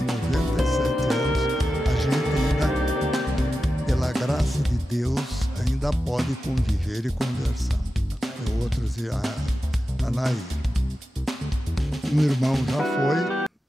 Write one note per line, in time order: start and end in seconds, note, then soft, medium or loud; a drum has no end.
0.00 0.55 E3 medium
0.00 0.29 G3 medium
0.00 0.55 G3 medium
0.00 0.55 B3 medium
0.00 0.29 D4 medium
0.00 0.30 E4 medium
0.00 0.30 F#4 medium
0.00 0.55 F#4 medium
0.00 0.30 A4 medium
0.08 snare loud
0.08 clap medium
0.08 shaker medium
0.22 0.30 E2 medium
0.22 closed hi-hat soft
0.22 shaker medium
0.33 0.44 G1 loud
0.33 0.59 G3 medium
0.33 0.57 D4 medium
0.33 0.59 E4 medium
0.33 0.59 F#4 medium
0.33 0.59 B4 medium
0.33 kick loud
0.33 open hi-hat medium
0.47 0.56 A1 medium
0.47 closed hi-hat soft
0.47 shaker medium
0.58 0.89 C2 loud
0.58 4.62 C3 medium
0.58 4.62 D#3 loud
0.58 4.62 G3 medium
0.58 2.58 A#3 medium
0.58 4.62 A#3 medium
0.58 2.58 D4 medium
0.58 2.58 D#4 medium
0.58 2.58 G4 medium
0.58 1.12 C5 loud
0.58 2.59 C5 medium
0.58 4.62 D5 medium
0.58 kick loud
0.58 closed hi-hat loud
0.58 shaker medium
0.73 shaker soft
0.85 closed hi-hat medium
0.98 1.07 C2 loud
0.98 closed hi-hat medium
0.98 shaker medium
1.10 1.63 A#4 loud
1.10 snare loud
1.10 clap medium
1.10 shaker medium
1.24 1.32 C2 medium
1.24 shaker medium
1.35 1.54 C3 loud
1.35 kick loud
1.35 closed hi-hat medium
1.35 shaker medium
1.49 closed hi-hat medium
1.49 shaker medium
1.60 1.80 D#2 medium
1.60 2.11 A4 loud
1.60 kick loud
1.60 closed hi-hat loud
1.60 shaker medium
1.74 closed hi-hat soft
1.74 shaker medium
1.86 2.05 D#2 loud
1.86 kick loud
1.86 closed hi-hat medium
2.00 closed hi-hat soft
2.00 shaker medium
2.10 2.65 A4 medium
2.10 snare loud
2.10 clap medium
2.10 shaker medium
2.25 2.34 D2 loud
2.25 closed hi-hat soft
2.25 shaker medium
2.36 2.47 A1 loud
2.36 open hi-hat medium
2.50 2.64 A#1 loud
2.50 kick loud
2.50 closed hi-hat soft
2.50 shaker soft
2.61 2.92 C2 loud
2.61 4.61 A#3 medium
2.61 4.61 D4 medium
2.61 4.62 D#4 medium
2.61 4.62 G4 medium
2.61 3.39 G4 medium
2.61 2.69 A#4 medium
2.61 kick loud
2.61 closed hi-hat loud
2.61 shaker medium
2.69 4.65 C5 medium
2.76 closed hi-hat soft
2.76 shaker soft
2.88 closed hi-hat medium
2.88 shaker medium
3.01 3.10 D2 medium
3.01 closed hi-hat soft
3.01 shaker medium
3.13 snare loud
3.13 clap loud
3.13 shaker medium
3.27 3.35 C2 loud
3.27 shaker medium
3.38 3.57 C3 loud
3.38 kick medium
3.38 closed hi-hat medium
3.38 shaker medium
3.52 closed hi-hat medium
3.52 shaker medium
3.63 3.83 D#2 medium
3.63 kick loud
3.63 closed hi-hat medium
3.63 shaker medium
3.78 shaker medium
3.89 4.08 E2 medium
3.89 kick medium
3.89 closed hi-hat medium
3.89 shaker medium
4.03 closed hi-hat soft
4.03 shaker soft
4.14 snare loud
4.14 clap medium
4.14 shaker medium
4.29 4.38 D#2 medium
4.29 closed hi-hat soft
4.29 shaker medium
4.40 4.51 C2 loud
4.40 kick loud
4.40 open hi-hat loud
4.40 shaker medium
4.54 4.63 D2 medium
4.54 closed hi-hat soft
4.54 shaker medium
4.65 4.84 E1 loud
4.65 kick loud
4.65 closed hi-hat medium
4.65 shaker medium
4.80 closed hi-hat soft
4.80 shaker soft
4.91 closed hi-hat medium
5.05 5.14 E1 medium
5.05 closed hi-hat soft
5.05 shaker medium
5.17 snare loud
5.17 clap medium
5.17 shaker medium
5.30 5.39 G1 medium
5.30 closed hi-hat soft
5.30 shaker soft
5.41 kick medium
5.41 closed hi-hat medium
5.41 shaker medium
5.56 5.65 G1 medium
5.56 closed hi-hat soft
5.56 shaker soft
5.66 kick loud
5.66 closed hi-hat medium
5.66 shaker medium
5.81 5.90 E1 loud
5.81 shaker soft
5.92 6.12 E2 loud
5.92 kick medium
5.92 closed hi-hat medium
5.92 shaker medium
6.06 closed hi-hat soft
6.06 shaker soft
6.18 6.29 E2 medium
6.18 snare loud
6.18 clap medium
6.18 shaker medium
6.33 shaker medium
6.43 6.54 B1 medium
6.43 closed hi-hat medium
6.43 shaker medium
6.58 6.70 F#1 medium
6.58 kick medium
6.58 closed hi-hat soft
6.58 shaker soft
6.69 6.88 E1 loud
6.69 kick loud
6.69 closed hi-hat medium
6.69 shaker medium
6.83 closed hi-hat soft
6.83 shaker soft
6.95 closed hi-hat medium
7.08 7.17 E1 loud
7.08 closed hi-hat soft
7.08 shaker medium
7.21 snare loud
7.21 clap medium
7.21 shaker medium
7.34 7.42 G1 medium
7.34 shaker soft
7.45 kick medium
7.45 closed hi-hat medium
7.45 shaker soft
7.60 7.72 B1 medium
7.60 closed hi-hat soft
7.60 shaker soft
7.70 7.90 E1 loud
7.70 kick loud
7.70 closed hi-hat medium
7.70 shaker medium
7.85 shaker medium
7.96 8.15 G1 medium
7.96 kick medium
7.96 closed hi-hat medium
7.96 shaker medium
8.10 closed hi-hat soft
8.10 shaker soft
8.21 snare loud
8.21 clap medium
8.21 shaker medium
8.36 closed hi-hat soft
8.36 shaker medium
8.46 8.74 A1 loud
8.46 kick medium
8.46 closed hi-hat medium
8.46 shaker soft
8.61 closed hi-hat soft
8.61 shaker soft
8.72 8.91 C2 loud
8.72 kick loud
8.72 closed hi-hat medium
8.72 shaker medium
8.86 closed hi-hat soft
8.86 shaker soft
8.98 closed hi-hat medium
9.12 9.20 C2 medium
9.12 closed hi-hat soft
9.12 shaker soft
9.24 snare loud
9.24 clap medium
9.24 shaker medium
9.37 9.46 D2 medium
9.37 shaker soft
9.48 kick medium
9.48 closed hi-hat medium
9.48 shaker soft
9.62 9.71 D2 loud
9.62 closed hi-hat soft
9.62 shaker soft
9.73 kick loud
9.73 closed hi-hat medium
9.73 shaker medium
9.88 9.97 C2 medium
9.88 closed hi-hat soft
9.88 shaker medium
9.99 10.19 C3 medium
9.99 kick medium
9.99 closed hi-hat medium
9.99 shaker medium
10.13 closed hi-hat soft
10.13 shaker soft
10.25 10.36 C3 loud
10.25 snare loud
10.25 clap medium
10.25 shaker medium
10.39 closed hi-hat soft
10.39 shaker medium
10.50 10.61 D2 loud
10.50 closed hi-hat medium
10.50 shaker medium
10.64 10.73 A#1 medium
10.64 kick medium
10.64 closed hi-hat soft
10.64 shaker soft
10.75 10.95 C2 loud
10.75 kick loud
10.75 closed hi-hat medium
10.75 shaker medium
10.90 closed hi-hat soft
10.90 shaker soft
11.01 closed hi-hat medium
11.01 shaker soft
11.16 11.24 C2 loud
11.16 closed hi-hat soft
11.16 shaker soft
11.27 snare loud
11.27 clap medium
11.27 shaker medium
11.41 11.49 D2 medium
11.41 shaker soft
11.52 kick medium
11.52 closed hi-hat medium
11.52 shaker soft
11.66 11.75 E2 medium
11.66 closed hi-hat soft
11.66 shaker medium
11.77 11.97 D2 medium
11.77 kick loud
11.77 snare medium
11.77 shaker medium
11.92 snare soft
11.92 shaker soft
12.02 12.22 D#2 medium
12.02 snare medium
12.02 shaker medium
12.17 snare medium
12.17 shaker soft
12.28 snare medium
12.28 shaker medium
12.43 snare medium
12.43 shaker medium
12.54 12.73 D2 medium
12.54 snare medium
12.54 shaker soft
12.68 snare medium
12.68 shaker soft
12.78 13.46 E3 medium
12.78 13.46 G3 medium
12.78 13.46 B3 medium
12.78 13.46 D4 medium
12.78 13.46 E4 medium
12.78 13.27 F#4 medium
12.78 13.46 B4 medium
12.78 13.46 F#5 medium
13.30 13.46 G4 loud